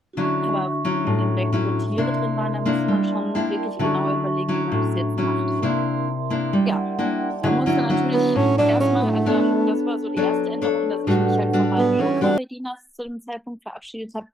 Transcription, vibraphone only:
0, 0, Header, 1, 2, 480
1, 0, Start_track
1, 0, Key_signature, 2, "major"
1, 0, Tempo, 454545
1, 168, Time_signature, 4, 2, 24, 8
1, 13072, End_track
2, 0, Start_track
2, 0, Title_t, "Vibraphone"
2, 0, Program_c, 0, 11
2, 142, Note_on_c, 0, 66, 49
2, 161, Note_on_c, 0, 62, 41
2, 183, Note_on_c, 0, 76, 43
2, 207, Note_on_c, 0, 85, 55
2, 374, Control_c, 0, 64, 127
2, 2038, Note_off_c, 0, 66, 0
2, 2048, Note_off_c, 0, 62, 0
2, 2059, Note_off_c, 0, 76, 0
2, 2062, Note_on_c, 0, 70, 50
2, 2071, Note_off_c, 0, 85, 0
2, 2083, Note_on_c, 0, 74, 47
2, 2103, Note_on_c, 0, 76, 49
2, 2104, Control_c, 0, 64, 0
2, 2124, Note_on_c, 0, 84, 54
2, 2296, Control_c, 0, 64, 127
2, 3295, Note_on_c, 0, 81, 48
2, 3516, Note_off_c, 0, 81, 0
2, 3538, Note_on_c, 0, 79, 44
2, 3723, Note_off_c, 0, 70, 0
2, 3734, Note_off_c, 0, 74, 0
2, 3745, Note_off_c, 0, 76, 0
2, 3755, Note_off_c, 0, 84, 0
2, 3762, Note_on_c, 0, 70, 42
2, 3772, Note_on_c, 0, 74, 36
2, 3784, Note_on_c, 0, 76, 34
2, 3793, Note_on_c, 0, 81, 40
2, 3977, Note_on_c, 0, 66, 51
2, 3981, Note_off_c, 0, 79, 0
2, 3998, Note_on_c, 0, 62, 45
2, 4006, Note_off_c, 0, 76, 0
2, 4007, Note_off_c, 0, 70, 0
2, 4012, Note_off_c, 0, 74, 0
2, 4019, Note_on_c, 0, 76, 43
2, 4022, Note_off_c, 0, 81, 0
2, 4027, Control_c, 0, 64, 0
2, 4040, Note_on_c, 0, 85, 57
2, 4183, Control_c, 0, 64, 127
2, 5406, Note_off_c, 0, 66, 0
2, 5417, Note_off_c, 0, 62, 0
2, 5427, Note_off_c, 0, 76, 0
2, 5438, Note_off_c, 0, 85, 0
2, 5443, Note_on_c, 0, 66, 35
2, 5454, Note_on_c, 0, 62, 32
2, 5463, Note_on_c, 0, 76, 34
2, 5475, Note_on_c, 0, 85, 42
2, 5904, Note_on_c, 0, 70, 48
2, 5926, Note_on_c, 0, 74, 45
2, 5928, Note_off_c, 0, 66, 0
2, 5933, Note_off_c, 0, 62, 0
2, 5934, Note_off_c, 0, 76, 0
2, 5944, Note_off_c, 0, 85, 0
2, 5945, Control_c, 0, 64, 0
2, 5946, Note_on_c, 0, 76, 45
2, 5966, Note_on_c, 0, 84, 54
2, 6166, Control_c, 0, 64, 127
2, 7135, Note_on_c, 0, 78, 48
2, 7357, Note_off_c, 0, 78, 0
2, 7382, Note_on_c, 0, 79, 45
2, 7601, Note_off_c, 0, 79, 0
2, 7617, Note_on_c, 0, 81, 43
2, 7800, Note_off_c, 0, 70, 0
2, 7811, Note_off_c, 0, 74, 0
2, 7821, Note_off_c, 0, 76, 0
2, 7831, Note_off_c, 0, 84, 0
2, 7831, Note_on_c, 0, 64, 55
2, 7838, Note_off_c, 0, 81, 0
2, 7850, Note_on_c, 0, 73, 49
2, 7864, Control_c, 0, 64, 0
2, 7869, Note_on_c, 0, 62, 48
2, 7894, Note_on_c, 0, 78, 57
2, 8049, Control_c, 0, 64, 127
2, 9252, Note_off_c, 0, 64, 0
2, 9262, Note_off_c, 0, 73, 0
2, 9272, Note_off_c, 0, 62, 0
2, 9284, Note_off_c, 0, 78, 0
2, 9310, Note_on_c, 0, 62, 32
2, 9322, Note_on_c, 0, 78, 37
2, 9739, Note_off_c, 0, 62, 0
2, 9752, Note_on_c, 0, 62, 45
2, 9771, Note_on_c, 0, 71, 41
2, 9785, Control_c, 0, 64, 0
2, 9787, Note_off_c, 0, 78, 0
2, 9792, Note_on_c, 0, 73, 43
2, 9816, Note_on_c, 0, 81, 51
2, 9966, Control_c, 0, 64, 127
2, 11642, Note_off_c, 0, 62, 0
2, 11653, Note_off_c, 0, 71, 0
2, 11663, Note_off_c, 0, 73, 0
2, 11663, Note_on_c, 0, 62, 54
2, 11675, Note_off_c, 0, 81, 0
2, 11695, Note_on_c, 0, 69, 49
2, 11705, Control_c, 0, 64, 0
2, 11715, Note_on_c, 0, 71, 48
2, 11728, Note_on_c, 0, 78, 62
2, 11896, Control_c, 0, 64, 127
2, 12852, Note_off_c, 0, 62, 0
2, 12868, Note_off_c, 0, 69, 0
2, 12879, Note_off_c, 0, 71, 0
2, 12882, Note_on_c, 0, 62, 35
2, 12886, Note_off_c, 0, 78, 0
2, 12902, Note_on_c, 0, 69, 30
2, 12907, Note_on_c, 0, 71, 32
2, 12918, Note_on_c, 0, 78, 36
2, 13072, Note_off_c, 0, 62, 0
2, 13072, Note_off_c, 0, 69, 0
2, 13072, Note_off_c, 0, 71, 0
2, 13072, Note_off_c, 0, 78, 0
2, 13072, End_track
0, 0, End_of_file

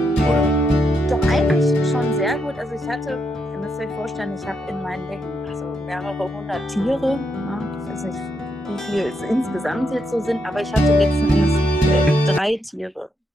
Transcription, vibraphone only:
0, 0, Header, 1, 2, 480
1, 0, Start_track
1, 0, Key_signature, 2, "major"
1, 0, Tempo, 529101
1, 163, Time_signature, 4, 2, 24, 8
1, 11232, End_track
2, 0, Start_track
2, 0, Title_t, "Vibraphone"
2, 0, Program_c, 0, 11
2, 0, Note_on_c, 0, 64, 76
2, 161, Note_off_c, 0, 64, 0
2, 161, Note_on_c, 0, 62, 89
2, 631, Note_off_c, 0, 62, 0
2, 645, Note_on_c, 0, 64, 76
2, 878, Note_off_c, 0, 64, 0
2, 884, Note_on_c, 0, 66, 72
2, 1351, Note_off_c, 0, 66, 0
2, 1362, Note_on_c, 0, 69, 69
2, 1596, Note_off_c, 0, 69, 0
2, 1600, Note_on_c, 0, 66, 80
2, 1820, Note_off_c, 0, 66, 0
2, 1831, Note_on_c, 0, 66, 74
2, 2070, Note_off_c, 0, 66, 0
2, 9768, Note_on_c, 0, 62, 89
2, 10237, Note_off_c, 0, 62, 0
2, 10247, Note_on_c, 0, 64, 83
2, 10479, Note_on_c, 0, 66, 82
2, 10481, Note_off_c, 0, 64, 0
2, 10950, Note_off_c, 0, 66, 0
2, 10956, Note_on_c, 0, 69, 79
2, 11193, Note_off_c, 0, 69, 0
2, 11194, Note_on_c, 0, 66, 87
2, 11232, Note_off_c, 0, 66, 0
2, 11232, End_track
0, 0, End_of_file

